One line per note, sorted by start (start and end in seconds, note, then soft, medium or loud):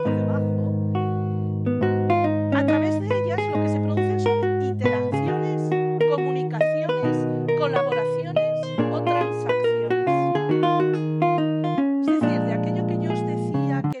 0.00 0.93 B4 medium
0.05 1.81 G#2 medium
0.05 3.54 D#3 soft
0.05 1.66 B3 soft
0.05 1.82 D#4 soft
0.95 1.83 F#4 soft
1.66 2.13 B3 soft
1.81 3.53 G#2 medium
1.81 2.11 F#4 medium
2.10 2.24 F4 medium
2.24 2.53 D#4 medium
2.52 2.67 C#4 medium
2.68 2.97 D#4 loud
3.11 3.38 B4 medium
3.38 3.96 G#4 medium
3.55 5.26 G#2 medium
3.55 3.97 D#4 medium
3.97 4.26 F#4 medium
4.26 4.40 A#4 loud
4.43 4.71 F#4 medium
4.84 5.12 B2 medium
4.84 5.13 B4 loud
5.12 5.27 C#3 medium
5.12 5.71 G#4 medium
5.26 7.02 D#3 medium
5.26 7.01 D#4 soft
5.26 5.71 F#4 soft
5.72 6.00 F#4 medium
6.01 6.15 A#4 loud
6.18 6.46 F#4 medium
6.61 6.89 D#5 medium
6.89 7.47 B4 medium
7.03 8.75 B2 medium
7.03 8.78 D#3 soft
7.03 8.76 D#4 medium
7.03 7.48 F#4 soft
7.48 7.77 A#4 medium
7.76 7.90 C#5 loud
7.92 8.20 B4 medium
8.36 8.63 D#5 medium
8.63 8.80 C5 medium
8.78 10.06 A#2 medium
8.78 10.49 A#3 medium
8.78 10.49 D4 medium
8.78 9.20 G#4 soft
8.78 9.06 C#5 loud
9.07 9.21 F4 medium
9.21 9.49 G#4 medium
9.49 9.63 B4 loud
9.64 9.90 A#4 medium
9.90 10.06 F#4 loud
10.06 10.34 C#3 medium
10.06 10.36 F4 medium
10.35 10.49 D3 medium
10.35 10.50 G#4 loud
10.49 11.77 D#3 medium
10.49 10.65 F#4 medium
10.63 10.78 F4 loud
10.80 10.94 F#4 medium
10.93 11.22 G#4 medium
11.22 11.36 F4 medium
11.38 11.66 D#4 medium
11.64 11.79 F4 loud
11.78 12.08 C#4 medium
12.08 12.22 D#4 loud
12.21 13.54 A#2 medium
12.21 13.93 F3 medium
12.21 13.93 G#3 medium
12.21 13.10 D4 medium
13.10 13.93 G#4 medium
13.54 13.84 C#3 medium
13.84 13.93 D3 medium